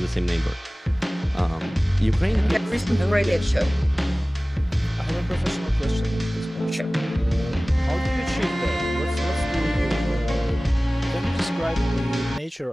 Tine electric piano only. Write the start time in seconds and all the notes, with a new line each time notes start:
2.86 F#3 A3 C#4 G#4
5.83 E3 A3 C4 A4
6.57 E3 A3 C4 A4
8.79 D3 A3 C4 F4
9.74 D3 A3 F4 C5
11.76 F3 A#3 C#4 G#4